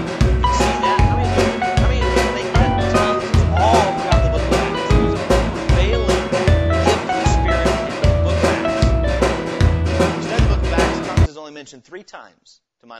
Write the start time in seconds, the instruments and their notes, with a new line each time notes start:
0.05 steel-string acoustic guitar E3 G#3 D4 E4, muted upright bass stroke, snare
0.20 upright bass B1, steel-string acoustic guitar B2 D#3 A3 B3 F#4, kick, snare
0.44 steel-string acoustic guitar A3 B3 F#4, clean electric guitar B5, snare
0.52 snare
0.59 steel-string acoustic guitar B2 D#3 A3 B3 F#4, clean electric guitar G#5, snare, hi-hat pedal
0.83 steel-string acoustic guitar A3 B3 F#4, clean electric guitar B5, muted upright bass stroke, snare
0.98 upright bass F#1, steel-string acoustic guitar D#3 A3 B3 F#4, clean electric guitar G#5, kick, snare
1.22 steel-string acoustic guitar A3 B3 F#4, clean electric guitar F#5, snare
1.30 snare
1.37 steel-string acoustic guitar B2 D#3 A3 B3 F#4, clean electric guitar C#5, snare, hi-hat pedal
1.62 steel-string acoustic guitar A3 B3 F#4, clean electric guitar F#5, muted upright bass stroke, snare
1.77 upright bass B1, steel-string acoustic guitar B2 D#3 A3 B3 F#4, clean electric guitar C#5, kick, snare
2.01 steel-string acoustic guitar A3 B3 F#4, clean electric guitar B4, snare
2.08 snare
2.16 steel-string acoustic guitar B2 D#3 A3 B3 F#4, clean electric guitar B4, snare, hi-hat pedal
2.40 steel-string acoustic guitar A3 B3 F#4, muted upright bass stroke, snare
2.54 upright bass F#1, steel-string acoustic guitar D#3 A3 B3, clean electric guitar B4 G5, kick, snare
2.59 steel-string acoustic guitar F#4
2.78 steel-string acoustic guitar A3 B3 F#4, clean electric guitar F#4 D5, snare
2.94 steel-string acoustic guitar B2 D#3 A3 B3 F#4, clean electric guitar D#5, snare, hi-hat pedal
3.18 steel-string acoustic guitar A3 B3 F#4, muted upright bass stroke, snare
3.34 upright bass E2, steel-string acoustic guitar E2 B2 E3 G#3 D4 E4, kick, snare
3.57 steel-string acoustic guitar E3 G#3 D4 E4, clean electric guitar G5, snare
3.66 snare
3.73 steel-string acoustic guitar E2 B2 E3 G#3 D4 E4, snare, hi-hat pedal
3.96 steel-string acoustic guitar E3 G#3 D4 E4, muted upright bass stroke, snare
4.11 upright bass B1, steel-string acoustic guitar E3 G#3 D4 E4, clean electric guitar E5, kick, snare
4.35 steel-string acoustic guitar E3 G#3 D4 E4, clean electric guitar D5, snare
4.51 steel-string acoustic guitar E2 B2 E3 G#3 D4 E4, clean electric guitar G4, snare, hi-hat pedal
4.75 steel-string acoustic guitar E3 G#3 D4 E4, clean electric guitar B4, muted upright bass stroke, snare
4.90 upright bass G#1, steel-string acoustic guitar E2 B2 E3 G#3 D4 E4, clean electric guitar G#4, kick, snare
5.14 steel-string acoustic guitar E3 G#3 D4 E4, muted upright bass stroke, snare
5.29 upright bass A1, steel-string acoustic guitar E2 B2 E3 G#3 D4 E4, snare, hi-hat pedal
5.54 steel-string acoustic guitar E3 G#3 D4 E4, muted upright bass stroke, snare
5.69 upright bass B1, steel-string acoustic guitar D#3 A3 B3 F#4, kick, snare
5.93 steel-string acoustic guitar A3 B3 F#4, clean electric guitar C#5
6.08 steel-string acoustic guitar B2 D#3 A3 B3 F#4, snare, hi-hat pedal
6.32 steel-string acoustic guitar A3 B3 F#4, muted upright bass stroke, snare
6.47 upright bass E2, steel-string acoustic guitar E2 B2 E3 G#3 D4 E4, clean electric guitar D5, kick, snare
6.70 steel-string acoustic guitar E3 G#3 D4 E4, clean electric guitar E5, snare
6.79 snare
6.86 steel-string acoustic guitar E2 B2 E3 G#3 D4 E4, clean electric guitar G#5, snare, hi-hat pedal
7.09 steel-string acoustic guitar E3 G#3 D4 E4, clean electric guitar F#5, muted upright bass stroke, snare
7.18 snare
7.24 upright bass B1, steel-string acoustic guitar E3 G#3 D4 E4, clean electric guitar G#5, kick, snare
7.48 steel-string acoustic guitar E3 G#3 D4 E4, clean electric guitar E5, snare
7.65 steel-string acoustic guitar E2 B2 E3 G#3 D4 E4, snare, hi-hat pedal
7.89 steel-string acoustic guitar E3 G#3 D4 E4, muted upright bass stroke, snare
8.03 steel-string acoustic guitar E2 B2 E3 G#3 D4 E4, upright bass E2, clean electric guitar D5, kick, snare
8.27 steel-string acoustic guitar E3 G#3 D4 E4, snare
8.35 snare
8.42 steel-string acoustic guitar E2 B2 E3 G#3 D4 E4, snare, hi-hat pedal
8.65 steel-string acoustic guitar E3 G#3 D4 E4, clean electric guitar E5, muted upright bass stroke, snare
8.75 snare
8.82 upright bass B1, steel-string acoustic guitar E3 G#3 D4 E4, kick, snare
9.04 steel-string acoustic guitar E3 G#3 D4 E4, clean electric guitar D5, snare
9.19 steel-string acoustic guitar E2 B2 E3 G#3 D4 E4, clean electric guitar B4, snare, hi-hat pedal
9.45 steel-string acoustic guitar E3 G#3 D4 E4, muted upright bass stroke, snare
9.60 upright bass E2, steel-string acoustic guitar E2 B2 E3 G#3 D4 E4, kick, snare
9.84 steel-string acoustic guitar E3 G#3 D4 E4, snare
9.92 snare
9.99 steel-string acoustic guitar E2 B2 E3 G#3 D4 E4, snare, hi-hat pedal
10.23 steel-string acoustic guitar E3 G#3 D4 E4, muted upright bass stroke, snare
10.31 snare
10.39 upright bass B1, steel-string acoustic guitar E3 G#3 D4 E4, kick, snare
10.63 steel-string acoustic guitar E3 G#3 D4 E4, snare
10.78 steel-string acoustic guitar E2 B2 E3 G#3 D4 E4, snare, hi-hat pedal
11.02 steel-string acoustic guitar E3 G#3 D4 E4, muted upright bass stroke, snare
11.17 upright bass E2, steel-string acoustic guitar E2 B2 E3 G#3 D4 E4, kick, snare